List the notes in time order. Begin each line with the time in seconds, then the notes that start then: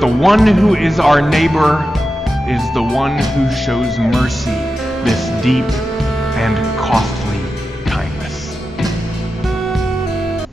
Already playing: C#2 B3 C#4 G4
0.07 E4, closed hi-hat
0.25 G4
0.37 A1 B3 C#4 G4, kick, closed hi-hat
0.42 E4
0.56 C4
0.70 A3, closed hi-hat
1.01 E3, closed hi-hat
1.32 E2 A2 G3 B3 C#4 A5, snare, closed hi-hat
1.63 closed hi-hat
1.95 E5, kick, closed hi-hat
2.26 C#2 G5, kick, closed hi-hat
2.59 A5, closed hi-hat
2.89 G5, closed hi-hat
3.18 B1 A2 G3 B3 C#4 E5, closed hi-hat
3.22 snare
3.51 E5, closed hi-hat
3.83 closed hi-hat
4.13 C#2 A2 C#3 G3 B3 C#4 G4 B4, kick, crash
4.45 E4, ride
4.76 C4, ride
5.06 E2 A2 G3 B3 C#4 E4, snare, ride
5.38 A3, ride
5.69 A3, kick, snare, ride
6.00 C#2, kick, ride
6.31 ride
6.63 ride
6.92 B1 A2 G3 B3 C#4, snare, ride
7.25 ride
7.56 ride
7.86 D2 D3 E3 F#3 A3 C4 E4 F#4, kick, ride
8.20 ride
8.51 ride
8.79 A1 D3 F#3 C4 E4, ride
8.84 snare
9.13 ride
9.44 F#4, kick, ride
9.75 F#1, kick, ride
10.06 E4, ride
10.38 D#4, ride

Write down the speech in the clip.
the one who is our neighbor is the one who shows mercy, this deep and costly kindness.